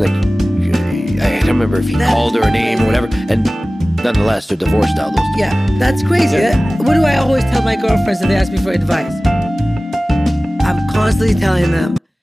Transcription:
Already playing: D5
0.05 G2 F3 C4 D4 A4, ride
0.22 A3 C4 D4 F4, muted clean electric guitar stroke, kick
0.39 A3 C4 D4 F4, muted clean electric guitar stroke, kick, snare, hi-hat pedal, ride, high conga
0.57 F2
0.73 F3 C4 D4 A4, snare, ride
0.91 A3 C4 D4 E4, muted fingered electric bass stroke, muted clean electric guitar stroke, high conga, low conga
1.07 G1, snare, hi-hat pedal, ride, high conga, low conga
1.24 C4 D4 A4, kick, ride
1.41 G1 E3 A3 B3 D4 E4 A4, kick, ride
1.59 muted clean electric guitar stroke
1.75 muted clean electric guitar stroke, hi-hat pedal, ride
1.93 D2 B3 D4 A4, snare, high conga
2.08 A3 B3 F#4 A5, muted clean electric guitar stroke, snare, ride
2.12 D4
2.28 muted clean electric guitar stroke
2.42 G1 G5, kick, hi-hat pedal, ride, high conga, low conga
2.60 muted clean electric guitar stroke, ride
2.77 G1 E3 A3 B3 D4 E4 A4, ride
2.95 kick
3.11 muted fingered electric bass stroke, muted clean electric guitar stroke, kick, snare, hi-hat pedal, ride, high conga
3.28 G1, ride
3.45 E3 B3 D4 A4, snare, ride
3.63 muted clean electric guitar stroke, muted fingered electric bass stroke, high conga, low conga
3.80 E2, hi-hat pedal, ride, high conga, low conga
3.98 B3 D4 A4, snare, ride
4.15 G1 G3 C4 D#4 A4, kick, ride
4.32 muted clean electric guitar stroke
4.49 muted clean electric guitar stroke, muted fingered electric bass stroke, hi-hat pedal, ride
4.66 D#2 G3 A3 C4 D4 D#4 A4, kick, high conga
4.82 G5, muted clean electric guitar stroke, snare, ride
5.00 muted clean electric guitar stroke
5.16 G1 A5, kick, hi-hat pedal, ride, high conga, low conga
5.34 muted clean electric guitar stroke
5.51 G2 G3 C4 D#4 A4, ride
5.68 G3 A3 D4 F#4, muted clean electric guitar stroke, kick
5.85 G3 A3 D4 F#4, muted clean electric guitar stroke, kick, hi-hat pedal, ride
6.02 G2
6.19 G3 C4 D#4 A4 F5, snare, ride
6.36 G3 A3 D4 F#4, muted fingered electric bass stroke, high conga, low conga
6.53 G1 E3 G3 A3 C4 E4 A4, kick, hi-hat pedal, ride, high conga, low conga
6.70 snare, ride
6.86 G1 F5, ride
7.04 muted clean electric guitar stroke
7.20 muted clean electric guitar stroke, hi-hat pedal, ride
7.38 C2 C4 E4 A4, high conga
7.55 G3 A3 C4 E4 G5, muted clean electric guitar stroke, snare, ride
7.72 muted clean electric guitar stroke
7.88 G1 F5, kick, hi-hat pedal, ride, high conga, low conga
8.05 muted clean electric guitar stroke, ride
8.22 G1 G3 A3 C4 D4 E4 A4, ride
8.40 muted clean electric guitar stroke, kick
8.57 muted fingered electric bass stroke, muted clean electric guitar stroke, kick, snare, hi-hat pedal, ride, high conga
8.74 G1, ride
8.91 G3 C4 E4 A4 E5, snare, ride
9.08 muted clean electric guitar stroke, muted fingered electric bass stroke, high conga, low conga
9.24 G1 F3 A3 C4 D4 A4 F5, kick, hi-hat pedal, ride, high conga, low conga
9.42 ride
9.58 A1, ride
9.77 muted clean electric guitar stroke
9.93 F5, muted fingered electric bass stroke, muted clean electric guitar stroke, hi-hat pedal, ride
10.09 D2 F3 A3 C4 D4 A4, kick, snare, high conga
10.26 muted clean electric guitar stroke, snare, ride
10.44 muted clean electric guitar stroke
10.60 G1 G5, kick, hi-hat pedal, ride, high conga, low conga
10.77 muted clean electric guitar stroke, snare
10.94 G1 F#3 B3 D4 A4, ride
11.11 F#3 A3 B3 D4, muted clean electric guitar stroke, kick
11.28 F#3 A3 B3 E4, muted clean electric guitar stroke, kick, snare, hi-hat pedal, ride, high conga
11.45 D2
11.62 F#3 B3 D4 A4, snare
11.79 F#3 A3 B3 E4, muted clean electric guitar stroke, low conga

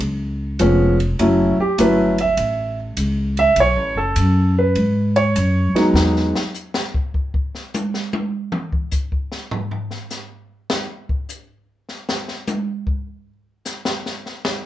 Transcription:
0.00 C#2, kick, ride
0.59 F1 F3 G#3 B3 C#4, kick, hi-hat pedal, ride
1.00 ride
1.19 F#1 F#3 A3 C#4 E4, kick, ride
1.58 G4, muted upright bass stroke
1.78 G1 F#3 A3 C#4 E4 B4, kick, hi-hat pedal, ride
2.18 E5, ride
2.37 A1, kick, ride
2.97 C#2, kick, hi-hat pedal, ride
3.37 E5, ride
3.56 B1, kick, ride
3.60 C#5
3.75 A1
3.95 F#1 A4
4.16 F#2, hi-hat pedal, ride
4.59 B4
4.75 G#2, kick, ride
5.16 C#5, ride
5.36 F#2, kick, hi-hat pedal, ride
5.73 F#3 G#3 B3 D#4, muted upright bass stroke, snare, ride
5.93 E2, snare
6.16 snare
6.36 snare
6.54 hi-hat pedal
6.74 snare
6.94 kick
7.14 kick
7.34 kick
7.55 snare
7.74 hi-hat pedal, high tom
7.94 snare
8.13 high tom
8.52 mid tom
8.72 kick
8.91 kick, hi-hat pedal
9.12 kick
9.32 snare
9.51 floor tom
9.71 floor tom
9.91 snare
10.10 snare, hi-hat pedal
10.70 snare
11.09 kick
11.29 hi-hat pedal
11.89 snare
12.09 snare
12.28 snare
12.47 hi-hat pedal, high tom
12.87 kick
13.65 snare, hi-hat pedal
13.85 snare
14.06 snare
14.26 snare
14.45 snare

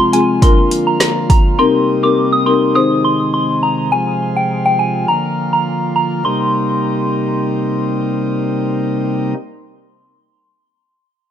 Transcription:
Already playing: C3 F3 G#3 F4 G#4
0.00 C6
0.13 G#3 C4 F4 G#4 G#5, closed hi-hat
0.42 D3 A#3 D4 F4 A#4 C6, kick, closed hi-hat
0.71 closed hi-hat
0.87 A#5
1.00 cross-stick, snare, closed hi-hat
1.30 A#5, kick, closed hi-hat
1.59 C3 G3 C4 D#4 G4 A#4 C6
2.03 C4 D#4 G4 A#4 D6
2.33 D#6
2.46 C4 D#4 G4 A#4 C6
2.75 D#3 G#3 C4 D#4 G#4 C5 D#6
3.05 C6
3.34 C6
3.63 A#5
3.92 F3 G#3 F4 G#5
4.36 G5
4.66 G5
4.79 G#5
5.08 D3 A#3 F4 A#5
5.53 A#5
5.96 A#5
6.25 C3 G3 A#3 D#4 C6

